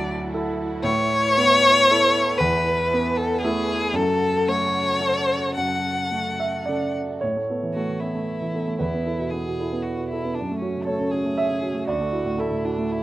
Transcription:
Already playing: D2 F#3 E4 F#4 A4
0.34 E4 A4
0.83 A2 A3 B4 C#5
1.38 B3
1.90 E4 A4
2.38 E2 B4
2.94 B3
3.17 A4
3.42 A3 E4 G#4
3.94 F#2 C#3 F#4 A4
4.48 A3 C#5
5.01 C#4 A4
5.57 F#2 F#5
6.11 A3
6.40 E5
6.66 C#3 A4 D5
7.21 A2 C#5
7.37 A3
7.50 B3 A4
7.63 E3
7.74 A3 F#4
7.90 E3
8.00 B3 E4 A4
8.15 A3
8.42 E3
8.54 B3 A4
8.67 A3
8.79 E2 E4 B4
8.94 B3
9.06 E4 A4
9.19 B2
9.31 B3 G#4
9.46 B2
9.60 E4 A4
9.73 B3
9.82 F#4
9.97 B2
10.09 E4
10.13 A4
10.25 B3
10.35 D4
10.39 F#2
10.51 A3
10.60 C#4 F#4
10.75 C#3
10.84 A4 C#5
10.88 A3
11.00 C#3
11.11 C#4 F#4 G#4
11.25 A3
11.38 E5
11.49 C#3
11.63 C#4 F#4
11.74 A3
11.88 D2 F#4 D5
12.01 A3
12.12 E4 F#4
12.25 A2
12.38 A3 E4 A4
12.51 A2
12.64 D4 E4 F#4
12.78 A3
12.92 E4

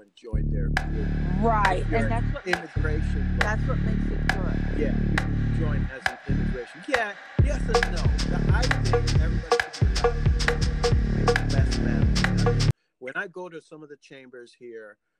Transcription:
0.33 D1
0.77 finger snap
0.98 D1
1.65 finger snap
2.53 finger snap
2.75 D1
3.41 finger snap
3.85 D1
4.29 finger snap
4.52 D1
5.18 finger snap
6.06 finger snap
6.28 D1
6.94 finger snap
7.39 D1, kick
7.75 low woodblock, shaker
7.83 finger snap
7.97 shaker
8.05 D1, kick
8.19 shaker
8.49 kick
8.63 shaker
8.71 finger snap
8.85 shaker
8.93 low woodblock
9.07 shaker
9.15 kick
9.52 low woodblock, shaker
9.60 finger snap
9.73 shaker
9.81 D1, kick
9.96 shaker
10.04 low woodblock
10.26 kick
10.40 shaker
10.48 finger snap, low woodblock
10.62 kick, shaker
10.84 low woodblock, shaker
10.92 D1, kick
11.28 low woodblock, shaker
11.36 finger snap
11.50 shaker
11.58 D1, kick
11.72 shaker
12.02 kick
12.16 shaker
12.24 finger snap
12.38 shaker
12.46 low woodblock
12.60 shaker

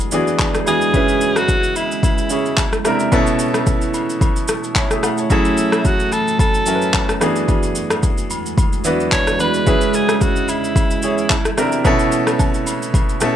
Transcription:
Already playing: E2 D3 E3 G#3 B3 D4 F#4 G#4
0.00 shaker
0.12 E3 B3 D4 F#4 G#4, shaker
0.27 shaker
0.39 kick, clap, high agogo, low woodblock, shaker
0.55 cross-stick, shaker
0.66 E3 B3 D4 F#4 G#4, high agogo, shaker
0.81 shaker
0.94 C#3 G#3 B3 C#4 E4 G#4 B4, kick, high agogo, shaker
1.08 shaker
1.21 shaker
1.36 F#4, cross-stick, high agogo, shaker
1.48 kick, shaker
1.63 shaker
1.76 E4, high agogo, shaker
1.92 shaker
2.03 E4, kick, high agogo, shaker
2.18 shaker
2.30 C#3 C#4 E4 G#4 C#5, shaker
2.46 shaker
2.57 E4, kick, clap, high agogo, low woodblock, shaker
2.73 cross-stick, shaker
2.84 C3 C4 D4 E4 A#4, cross-stick, high agogo, shaker
2.99 shaker
3.12 B2 A3 B3 C#4 E4 A4, kick, high agogo, shaker
3.27 shaker
3.39 shaker
3.54 cross-stick, high agogo, shaker
3.67 kick, shaker
3.81 shaker
3.94 high agogo, shaker
4.10 shaker
4.21 kick, high agogo, shaker
4.36 shaker
4.48 cross-stick, shaker
4.64 shaker
4.76 E4 C#5, kick, clap, high agogo, low woodblock, shaker
4.91 G#4 E5, cross-stick, shaker
5.03 A4 F#5, cross-stick, high agogo, shaker
5.18 C#5 A5, shaker
5.30 F#2 E3 F#3 C#4 E4 F#4 G#4 A4, kick, high agogo, shaker
5.45 shaker
5.57 shaker
5.72 cross-stick, high agogo, shaker
5.85 F#4, kick, shaker
6.00 shaker
6.12 A4, high agogo, shaker
6.28 shaker
6.39 A4, kick, high agogo, shaker
6.54 shaker
6.66 F#3 C#4 E4 A#4 G#5, shaker
6.75 B4
6.82 shaker
6.94 kick, clap, high agogo, low woodblock, shaker
7.09 cross-stick, shaker
7.21 E2 D3 E3 G#3 B3 D4 F#4 G#4, cross-stick, high agogo, shaker
7.36 shaker
7.48 kick, high agogo, shaker
7.63 shaker
7.75 shaker
7.90 cross-stick, high agogo, shaker
8.03 kick, shaker
8.18 shaker
8.30 high agogo, shaker
8.46 shaker
8.58 kick, high agogo, shaker
8.73 shaker
8.84 E3 B3 D4 F#4 B4, shaker
9.00 shaker
9.12 C#5, kick, clap, high agogo, low woodblock, shaker
9.27 cross-stick, shaker
9.39 E3 B3 D4 F#4 B4, high agogo, shaker
9.54 shaker
9.66 C#3 B3 C#4 E4 G#4 B4, kick, high agogo, shaker
9.81 shaker
9.94 G#4, shaker
10.09 cross-stick, high agogo, shaker
10.16 G#4
10.21 F#4, kick, shaker
10.36 shaker
10.48 E4, high agogo, shaker
10.64 shaker
10.76 kick, high agogo, shaker
10.91 shaker
11.02 C#3 C#4 E4 G#4 C#5, shaker
11.18 shaker
11.30 kick, clap, high agogo, low woodblock, shaker
11.45 cross-stick, shaker
11.57 C3 C4 D4 E4 A#4, cross-stick, high agogo, shaker
11.72 shaker
11.84 B2 A3 B3 C#4 E4 A4, kick, high agogo, shaker
11.99 shaker
12.12 shaker
12.27 cross-stick, high agogo, shaker
12.39 kick, low woodblock, shaker
12.54 shaker
12.67 high agogo, shaker
12.82 shaker
12.94 kick, high agogo, shaker
13.09 shaker
13.21 B2 B3 C#4 E4 A4, cross-stick, shaker

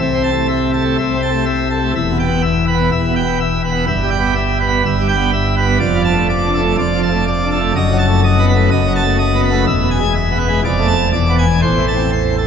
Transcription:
0.00 C2 C3 E5
0.14 C4
0.24 A5
0.32 A3
0.48 E5
0.74 A4
0.82 A3
0.98 C2 C3 E5
1.15 C4
1.23 A5
1.30 A3
1.46 E5
1.70 A4
1.79 A3
1.95 E1 E2 E5
2.11 B2
2.20 G5
2.27 B3
2.43 E5
2.67 B4
2.74 B3
2.92 E1 E2 E5
3.08 B2
3.16 G5
3.25 B3
3.40 E5
3.64 B4
3.71 B3
3.87 G1 G2 E5
4.03 G3
4.10 G5
4.19 B3
4.35 E5
4.60 B4
4.68 B3
4.86 G1 G2 E5
5.01 G3
5.08 G5
5.16 B3
5.33 E5
5.57 B4
5.64 B3
5.79 F1 F2 D5
5.96 F3
6.04 A5
6.12 A3
6.29 D5
6.46 D4
6.54 A4
6.62 A3
6.78 F1 F2 D5
6.95 F3
7.03 A5
7.11 A3
7.27 D5
7.44 D4
7.52 A4
7.60 A3
7.76 F#1 F#2 D#5
7.92 F#3
7.99 A5
8.07 A3
8.24 D#5
8.40 B3
8.48 B4
8.56 A3
8.71 F#1 F#2 D#5
8.88 F#3
8.96 A5
9.03 A3
9.18 D#5
9.36 B3
9.44 B4
9.51 A3
9.67 E1 E2 E5
9.83 B2
9.91 G#5
9.99 G#3
10.15 E5
10.32 B3
10.38 B4
10.48 G#3
10.64 F1 F2 D5
10.79 A3
10.88 A5
11.13 E1 E2 D5
11.30 B3
11.39 G#5
11.62 A1 A2 C5
11.79 E3
11.88 A5
11.96 C4
12.13 C5
12.38 A4

